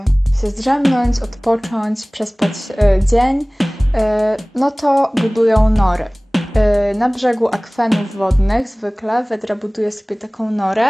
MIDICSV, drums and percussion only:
0, 0, Header, 1, 2, 480
1, 0, Start_track
1, 0, Tempo, 392670
1, 81, Time_signature, 7, 2, 24, 8
1, 10514, End_track
2, 0, Start_track
2, 0, Title_t, "Drums"
2, 80, Note_on_c, 9, 42, 78
2, 81, Note_on_c, 9, 36, 103
2, 202, Note_off_c, 9, 42, 0
2, 203, Note_off_c, 9, 36, 0
2, 318, Note_on_c, 9, 36, 74
2, 320, Note_on_c, 9, 42, 61
2, 440, Note_off_c, 9, 36, 0
2, 442, Note_off_c, 9, 42, 0
2, 557, Note_on_c, 9, 42, 86
2, 679, Note_off_c, 9, 42, 0
2, 794, Note_on_c, 9, 42, 64
2, 916, Note_off_c, 9, 42, 0
2, 1038, Note_on_c, 9, 38, 99
2, 1038, Note_on_c, 9, 42, 77
2, 1160, Note_off_c, 9, 38, 0
2, 1160, Note_off_c, 9, 42, 0
2, 1275, Note_on_c, 9, 36, 63
2, 1277, Note_on_c, 9, 42, 61
2, 1398, Note_off_c, 9, 36, 0
2, 1399, Note_off_c, 9, 42, 0
2, 1516, Note_on_c, 9, 42, 77
2, 1638, Note_off_c, 9, 42, 0
2, 1754, Note_on_c, 9, 42, 70
2, 1877, Note_off_c, 9, 42, 0
2, 1999, Note_on_c, 9, 38, 35
2, 1999, Note_on_c, 9, 42, 92
2, 2121, Note_off_c, 9, 38, 0
2, 2121, Note_off_c, 9, 42, 0
2, 2241, Note_on_c, 9, 42, 54
2, 2363, Note_off_c, 9, 42, 0
2, 2484, Note_on_c, 9, 42, 88
2, 2607, Note_off_c, 9, 42, 0
2, 2717, Note_on_c, 9, 42, 62
2, 2839, Note_off_c, 9, 42, 0
2, 2958, Note_on_c, 9, 38, 107
2, 2958, Note_on_c, 9, 42, 91
2, 3080, Note_off_c, 9, 38, 0
2, 3080, Note_off_c, 9, 42, 0
2, 3198, Note_on_c, 9, 42, 60
2, 3320, Note_off_c, 9, 42, 0
2, 3437, Note_on_c, 9, 36, 104
2, 3437, Note_on_c, 9, 42, 84
2, 3559, Note_off_c, 9, 36, 0
2, 3559, Note_off_c, 9, 42, 0
2, 3679, Note_on_c, 9, 36, 77
2, 3683, Note_on_c, 9, 42, 60
2, 3801, Note_off_c, 9, 36, 0
2, 3805, Note_off_c, 9, 42, 0
2, 3922, Note_on_c, 9, 42, 74
2, 4044, Note_off_c, 9, 42, 0
2, 4162, Note_on_c, 9, 42, 55
2, 4284, Note_off_c, 9, 42, 0
2, 4403, Note_on_c, 9, 38, 97
2, 4403, Note_on_c, 9, 42, 67
2, 4525, Note_off_c, 9, 38, 0
2, 4525, Note_off_c, 9, 42, 0
2, 4642, Note_on_c, 9, 36, 74
2, 4644, Note_on_c, 9, 42, 61
2, 4764, Note_off_c, 9, 36, 0
2, 4766, Note_off_c, 9, 42, 0
2, 4880, Note_on_c, 9, 42, 88
2, 5003, Note_off_c, 9, 42, 0
2, 5124, Note_on_c, 9, 42, 62
2, 5246, Note_off_c, 9, 42, 0
2, 5360, Note_on_c, 9, 38, 37
2, 5360, Note_on_c, 9, 42, 83
2, 5483, Note_off_c, 9, 38, 0
2, 5483, Note_off_c, 9, 42, 0
2, 5597, Note_on_c, 9, 42, 58
2, 5719, Note_off_c, 9, 42, 0
2, 5837, Note_on_c, 9, 42, 92
2, 5960, Note_off_c, 9, 42, 0
2, 6076, Note_on_c, 9, 42, 69
2, 6198, Note_off_c, 9, 42, 0
2, 6319, Note_on_c, 9, 38, 102
2, 6319, Note_on_c, 9, 42, 93
2, 6441, Note_off_c, 9, 38, 0
2, 6441, Note_off_c, 9, 42, 0
2, 6559, Note_on_c, 9, 42, 63
2, 6681, Note_off_c, 9, 42, 0
2, 6795, Note_on_c, 9, 42, 88
2, 6800, Note_on_c, 9, 36, 105
2, 6917, Note_off_c, 9, 42, 0
2, 6922, Note_off_c, 9, 36, 0
2, 7038, Note_on_c, 9, 38, 35
2, 7038, Note_on_c, 9, 42, 57
2, 7040, Note_on_c, 9, 36, 77
2, 7160, Note_off_c, 9, 38, 0
2, 7160, Note_off_c, 9, 42, 0
2, 7162, Note_off_c, 9, 36, 0
2, 7274, Note_on_c, 9, 42, 78
2, 7396, Note_off_c, 9, 42, 0
2, 7516, Note_on_c, 9, 42, 65
2, 7639, Note_off_c, 9, 42, 0
2, 7754, Note_on_c, 9, 38, 108
2, 7754, Note_on_c, 9, 42, 75
2, 7877, Note_off_c, 9, 38, 0
2, 7877, Note_off_c, 9, 42, 0
2, 8000, Note_on_c, 9, 36, 73
2, 8001, Note_on_c, 9, 42, 59
2, 8122, Note_off_c, 9, 36, 0
2, 8123, Note_off_c, 9, 42, 0
2, 8242, Note_on_c, 9, 42, 74
2, 8364, Note_off_c, 9, 42, 0
2, 8481, Note_on_c, 9, 42, 58
2, 8603, Note_off_c, 9, 42, 0
2, 8720, Note_on_c, 9, 42, 82
2, 8842, Note_off_c, 9, 42, 0
2, 8958, Note_on_c, 9, 42, 57
2, 9080, Note_off_c, 9, 42, 0
2, 9200, Note_on_c, 9, 38, 31
2, 9200, Note_on_c, 9, 42, 81
2, 9322, Note_off_c, 9, 38, 0
2, 9322, Note_off_c, 9, 42, 0
2, 9439, Note_on_c, 9, 42, 62
2, 9562, Note_off_c, 9, 42, 0
2, 9677, Note_on_c, 9, 38, 113
2, 9677, Note_on_c, 9, 42, 93
2, 9799, Note_off_c, 9, 38, 0
2, 9799, Note_off_c, 9, 42, 0
2, 9917, Note_on_c, 9, 42, 63
2, 10040, Note_off_c, 9, 42, 0
2, 10155, Note_on_c, 9, 42, 88
2, 10156, Note_on_c, 9, 36, 108
2, 10277, Note_off_c, 9, 42, 0
2, 10278, Note_off_c, 9, 36, 0
2, 10392, Note_on_c, 9, 42, 67
2, 10514, Note_off_c, 9, 42, 0
2, 10514, End_track
0, 0, End_of_file